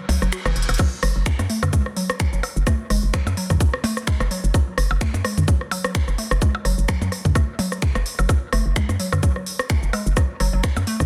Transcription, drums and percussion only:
0.09 open hi-hat, percussion blips
0.22 cross-stick, cabasa
0.33 finger snap, cabasa
0.46 cross-stick, percussion blips, cabasa
0.56 closed hi-hat
0.62 closed hi-hat
0.69 cross-stick, closed hi-hat, percussion blips
0.74 closed hi-hat
0.79 kick, cross-stick, crash, cabasa, percussion blips
1.03 cross-stick, open hi-hat
1.26 finger snap, kick, cabasa
1.39 cross-stick, percussion blips, cabasa
1.50 open hi-hat
1.63 cross-stick, high tom, cabasa, percussion blips
1.73 kick, cabasa
1.86 cross-stick
1.97 open hi-hat
2.10 cross-stick, cabasa
2.20 finger snap, kick, cabasa
2.33 cabasa
2.43 cross-stick, open hi-hat, percussion blips
2.56 cabasa
2.67 kick, cross-stick, cabasa
2.90 cross-stick, open hi-hat
3.14 finger snap, kick, cross-stick, cabasa
3.27 percussion blips, cabasa
3.37 open hi-hat
3.50 kick, cross-stick, high tom, cabasa
3.60 kick, cabasa
3.74 cross-stick
3.84 open hi-hat, percussion blips
3.97 cross-stick, cabasa
4.07 finger snap, kick, cabasa, percussion blips
4.20 cross-stick, percussion blips, cabasa
4.31 open hi-hat
4.44 cabasa
4.54 kick, cross-stick, cabasa
4.78 cross-stick, open hi-hat
4.91 percussion blips
5.01 finger snap, kick, cross-stick, cabasa
5.14 percussion blips, cabasa
5.25 cross-stick, open hi-hat
5.38 high tom, cabasa
5.48 kick, cabasa
5.61 cross-stick
5.71 open hi-hat, percussion blips
5.84 cross-stick, cabasa
5.95 finger snap, kick, cabasa
6.08 cross-stick, cabasa
6.18 open hi-hat
6.31 cross-stick, cabasa
6.42 kick, cabasa
6.55 percussion blips
6.65 cross-stick, open hi-hat
6.78 cabasa
6.88 finger snap, kick, cross-stick, cabasa
7.02 percussion blips, cabasa
7.12 cross-stick, open hi-hat
7.25 kick, high tom, cabasa
7.35 kick, cross-stick, cabasa, percussion blips
7.59 open hi-hat, percussion blips
7.72 cross-stick, cabasa
7.82 finger snap, kick, cabasa
7.95 cross-stick, percussion blips, cabasa
8.06 open hi-hat
8.19 cross-stick, cabasa, percussion blips
8.29 kick, cross-stick, cabasa, percussion blips
8.53 cross-stick, open hi-hat
8.76 finger snap, kick, cabasa
8.89 cross-stick, percussion blips, cabasa
9.00 open hi-hat
9.13 cross-stick, high tom, cabasa, percussion blips
9.23 kick, cabasa
9.36 cross-stick
9.46 open hi-hat
9.59 cross-stick, cabasa
9.70 finger snap, kick, cabasa
9.83 cabasa
9.93 cross-stick, open hi-hat, percussion blips
10.06 cabasa
10.17 kick, cross-stick, cabasa
10.40 cross-stick, open hi-hat
10.63 finger snap, kick, cross-stick, cabasa
10.77 percussion blips, cabasa
10.87 open hi-hat
11.00 kick, cross-stick, high tom, cabasa

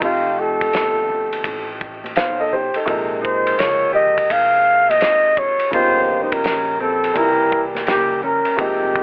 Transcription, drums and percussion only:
0.02 kick, ride, shaker
0.25 shaker
0.37 shaker
0.61 kick, ride, shaker
0.73 snare, hi-hat pedal, ride, shaker
0.97 shaker
1.09 low conga, shaker
1.32 ride, shaker
1.44 kick, ride, high conga, low conga, shaker
1.68 shaker
1.81 kick, shaker
2.04 ride, high conga, shaker
2.16 snare, hi-hat pedal, ride, shaker
2.40 shaker
2.52 low conga, shaker
2.74 ride, shaker
2.88 kick, ride, shaker
3.11 shaker
3.24 kick, shaker
3.46 ride, shaker
3.58 snare, hi-hat pedal, ride, shaker
3.83 shaker
3.95 low conga, shaker
4.18 kick, ride, shaker
4.30 kick, ride, high conga, low conga, shaker
4.53 shaker
4.67 shaker
4.90 ride, high conga, shaker
5.01 snare, hi-hat pedal, ride
5.25 shaker
5.37 kick, low conga, shaker
5.60 ride, shaker
5.73 kick, ride, shaker
5.96 shaker
6.09 shaker
6.32 kick, ride, shaker
6.44 snare, hi-hat pedal, ride
6.68 shaker
6.80 low conga, shaker
7.03 ride, shaker
7.16 kick, ride, high conga, low conga, shaker
7.39 shaker
7.52 kick, shaker
7.75 snare, ride, high conga, shaker
7.87 snare, hi-hat pedal, ride
8.11 shaker
8.23 low conga, shaker
8.45 ride, shaker
8.59 kick, ride, shaker
8.82 shaker
8.95 kick, shaker

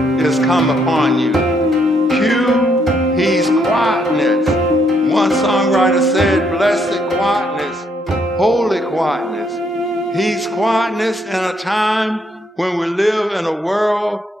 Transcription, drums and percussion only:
0.59 frame drum
0.97 frame drum
1.34 frame drum
1.73 frame drum
2.11 frame drum
2.49 frame drum
2.87 frame drum
3.66 frame drum
4.06 frame drum
4.48 frame drum
4.89 frame drum
5.32 frame drum
5.76 frame drum
6.20 frame drum
6.65 frame drum
7.12 frame drum
7.60 frame drum
8.08 frame drum

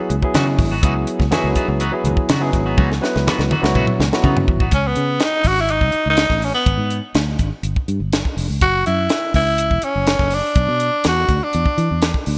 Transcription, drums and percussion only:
0.10 closed hi-hat
0.22 kick
0.34 snare, closed hi-hat, high conga
0.58 kick, open hi-hat, low conga
0.83 kick, closed hi-hat
1.07 closed hi-hat
1.20 kick, snare
1.32 snare, closed hi-hat, high conga
1.55 kick, closed hi-hat
1.80 closed hi-hat
2.05 closed hi-hat, muted conga, high conga
2.17 kick
2.29 snare, closed hi-hat, high conga
2.53 kick, closed hi-hat
2.78 kick, high tom, muted conga
2.92 snare
3.04 snare
3.16 snare
3.27 snare, high conga
3.40 snare
3.51 mid tom, muted conga, high conga
3.64 snare
3.75 kick, mid tom, muted conga
3.87 mid tom
4.00 snare, muted conga
4.13 snare
4.24 kick, high conga
4.37 floor tom
4.48 kick, low conga
4.60 kick
4.71 kick, closed hi-hat
4.95 closed hi-hat
5.20 snare, closed hi-hat
5.44 kick, open hi-hat
5.57 snare
5.69 closed hi-hat
5.81 kick
5.92 closed hi-hat
6.17 snare, closed hi-hat
6.30 kick, snare
6.42 open hi-hat
6.66 kick, closed hi-hat
6.91 closed hi-hat
7.15 snare, closed hi-hat
7.39 kick, closed hi-hat
7.63 closed hi-hat
7.76 kick
7.88 closed hi-hat
8.13 snare, closed hi-hat
8.25 kick
8.38 open hi-hat
8.61 kick, closed hi-hat
8.86 closed hi-hat
9.09 snare, closed hi-hat
9.34 kick, open hi-hat
9.58 closed hi-hat
9.71 kick
9.82 closed hi-hat
10.07 snare, closed hi-hat
10.19 kick, snare
10.31 open hi-hat
10.55 kick, closed hi-hat
10.80 closed hi-hat
11.04 snare, closed hi-hat
11.28 kick, closed hi-hat
11.53 closed hi-hat
11.66 kick
11.78 closed hi-hat
12.02 snare, closed hi-hat
12.14 kick
12.26 open hi-hat

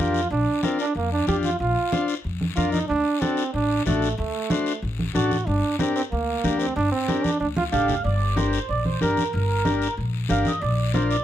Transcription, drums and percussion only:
0.14 short guiro
0.31 high conga, long guiro
0.63 high conga, short guiro
0.79 short guiro
0.95 high conga, long guiro
1.27 high conga, short guiro
1.43 high conga, short guiro
1.59 high conga, long guiro
1.92 high conga, short guiro
2.08 short guiro
2.24 high conga, long guiro
2.41 high conga
2.56 high conga, short guiro
2.72 high conga, short guiro
2.88 high conga, long guiro
3.21 high conga, short guiro
3.37 short guiro
3.54 high conga, long guiro
3.86 high conga, short guiro
4.02 short guiro
4.18 high conga, long guiro
4.50 high conga, short guiro
4.66 short guiro
4.82 high conga, long guiro
4.99 high conga
5.15 high conga, short guiro
5.31 high conga, short guiro
5.47 high conga, long guiro
5.79 high conga, short guiro
5.96 short guiro
6.12 high conga, long guiro
6.44 high conga, short guiro
6.59 short guiro
6.76 high conga, long guiro
7.08 high conga, short guiro
7.24 high conga, short guiro
7.40 long guiro
7.56 high conga
7.72 low conga, short guiro
7.88 low conga, short guiro
8.04 high conga, long guiro
8.37 high conga, short guiro
8.53 short guiro
8.69 high conga, long guiro
8.85 high conga
9.01 high conga, short guiro
9.17 high conga, short guiro
9.33 high conga, long guiro
9.65 high conga, short guiro
9.82 short guiro
9.97 high conga, long guiro
10.29 high conga, short guiro
10.45 high conga, short guiro
10.62 high conga, long guiro
10.94 high conga, short guiro
11.11 short guiro

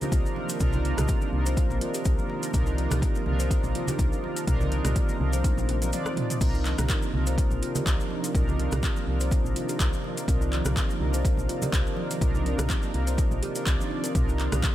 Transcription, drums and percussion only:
0.01 closed hi-hat, high conga, low conga, maracas
0.12 kick, closed hi-hat, maracas
0.26 maracas
0.36 muted conga, high conga
0.49 closed hi-hat, maracas
0.60 kick, closed hi-hat, mid tom, muted conga, maracas
0.73 high conga, low conga, maracas
0.85 closed hi-hat, muted conga
0.98 cross-stick, closed hi-hat, mid tom, high conga, low conga, maracas
1.08 kick, closed hi-hat, maracas
1.22 muted conga, maracas
1.46 closed hi-hat, muted conga, maracas
1.57 kick, closed hi-hat, maracas
1.70 muted conga, maracas
1.81 closed hi-hat
1.94 closed hi-hat, maracas
2.05 kick, closed hi-hat, maracas
2.18 high conga, maracas
2.29 muted conga
2.43 closed hi-hat, maracas
2.54 kick, closed hi-hat, mid tom, muted conga, maracas
2.66 maracas
2.78 closed hi-hat, muted conga
2.90 cross-stick, closed hi-hat, mid tom, high conga, low conga, maracas
3.02 kick, closed hi-hat, maracas
3.15 muted conga, maracas
3.26 low conga
3.40 closed hi-hat, muted conga, maracas
3.51 kick, closed hi-hat, maracas
3.64 muted conga, maracas
3.75 closed hi-hat
3.88 closed hi-hat, high conga, low conga, maracas
3.99 kick, closed hi-hat, muted conga, maracas
4.13 maracas
4.24 muted conga, high conga
4.36 closed hi-hat, maracas
4.47 kick, closed hi-hat, mid tom, muted conga, maracas
4.61 high conga, low conga, maracas
4.72 closed hi-hat, muted conga
4.85 cross-stick, closed hi-hat, mid tom, high conga, low conga, maracas
4.96 kick, closed hi-hat, maracas
5.09 muted conga, maracas
5.21 low conga
5.33 closed hi-hat, muted conga, maracas
5.44 kick, closed hi-hat, high tom, maracas
5.57 high tom, muted conga, maracas
5.69 closed hi-hat, high tom
5.82 closed hi-hat, mid tom, maracas
5.93 closed hi-hat, mid tom, muted conga, maracas
6.05 cross-stick, high conga, maracas
6.16 closed hi-hat, mid tom, muted conga
6.30 closed hi-hat, mid tom, maracas
6.41 kick, closed hi-hat, mid tom, crash, muted conga, maracas
6.54 maracas
6.65 clap, closed hi-hat, muted conga
6.78 cross-stick, closed hi-hat, mid tom, high conga, low conga, maracas
6.89 kick, clap, closed hi-hat, maracas
7.02 muted conga, maracas
7.14 low conga
7.26 closed hi-hat, muted conga, maracas
7.38 kick, closed hi-hat, maracas
7.51 muted conga, maracas
7.63 closed hi-hat
7.75 closed hi-hat, high conga, low conga, maracas
7.86 kick, clap, closed hi-hat, muted conga, maracas
8.00 maracas
8.10 muted conga, high conga
8.24 closed hi-hat, maracas
8.35 kick, closed hi-hat, mid tom, muted conga, maracas
8.48 high conga, low conga, maracas
8.59 closed hi-hat, muted conga
8.72 cross-stick, closed hi-hat, mid tom, high conga, low conga, maracas
8.83 kick, clap, closed hi-hat, maracas
8.96 muted conga, maracas
9.20 closed hi-hat, muted conga, maracas
9.31 kick, closed hi-hat, maracas
9.45 muted conga, maracas
9.56 closed hi-hat
9.69 closed hi-hat, maracas
9.80 kick, clap, closed hi-hat, maracas
9.93 high conga, maracas
10.04 muted conga
10.17 closed hi-hat, maracas
10.28 kick, closed hi-hat, mid tom, muted conga, maracas
10.42 maracas
10.52 clap, closed hi-hat, muted conga
10.65 cross-stick, closed hi-hat, mid tom, high conga, low conga, maracas
10.76 kick, clap, closed hi-hat, maracas
10.89 muted conga, maracas
11.02 low conga
11.14 closed hi-hat, muted conga, maracas
11.25 kick, closed hi-hat, maracas
11.37 muted conga, maracas
11.49 closed hi-hat
11.62 closed hi-hat, high conga, low conga, maracas
11.73 kick, clap, closed hi-hat, muted conga, maracas
11.87 maracas
11.96 muted conga, high conga
12.11 closed hi-hat, maracas
12.21 kick, closed hi-hat, mid tom, muted conga, maracas
12.34 high conga, low conga, maracas
12.46 closed hi-hat, muted conga
12.59 cross-stick, closed hi-hat, mid tom, high conga, low conga, maracas
12.70 kick, clap, closed hi-hat, maracas
12.83 muted conga, maracas
12.94 closed hi-hat
13.07 closed hi-hat, muted conga, maracas
13.18 kick, closed hi-hat, maracas
13.31 muted conga, maracas
13.43 closed hi-hat
13.55 closed hi-hat, maracas
13.67 kick, clap, closed hi-hat, muted conga, maracas
13.80 high conga, maracas
13.91 muted conga
14.04 closed hi-hat, maracas
14.15 kick, closed hi-hat, mid tom, muted conga, maracas
14.29 maracas
14.39 clap, closed hi-hat, muted conga
14.52 cross-stick, closed hi-hat, mid tom, high conga, low conga, maracas
14.63 kick, clap, closed hi-hat, maracas

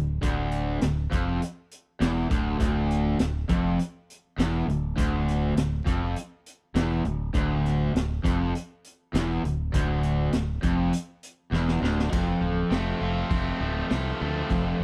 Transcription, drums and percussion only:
0.23 kick, closed hi-hat
0.51 closed hi-hat
0.81 snare, closed hi-hat
1.12 kick, closed hi-hat
1.42 closed hi-hat
1.71 closed hi-hat
2.01 snare, closed hi-hat
2.31 kick, closed hi-hat
2.60 kick, closed hi-hat
2.91 closed hi-hat
3.19 snare, closed hi-hat
3.49 kick, closed hi-hat
3.79 closed hi-hat
4.10 closed hi-hat
4.39 snare, closed hi-hat
4.69 closed hi-hat
4.98 kick, closed hi-hat
5.28 snare, closed hi-hat
5.57 snare, closed hi-hat
5.87 kick, closed hi-hat
6.16 closed hi-hat
6.46 closed hi-hat
6.75 snare, closed hi-hat
7.05 closed hi-hat
7.34 kick, closed hi-hat
7.66 snare, closed hi-hat
7.96 snare, closed hi-hat
8.25 kick, closed hi-hat
8.55 closed hi-hat
8.84 closed hi-hat
9.15 snare, closed hi-hat
9.45 closed hi-hat
9.74 kick, closed hi-hat
10.03 closed hi-hat
10.33 snare, closed hi-hat
10.63 kick, closed hi-hat
10.93 closed hi-hat
11.23 closed hi-hat
11.53 snare
11.68 snare
11.84 snare
11.99 snare
12.13 kick, crash
12.71 snare, open hi-hat
13.30 kick, open hi-hat
13.90 snare, open hi-hat
14.49 kick, open hi-hat

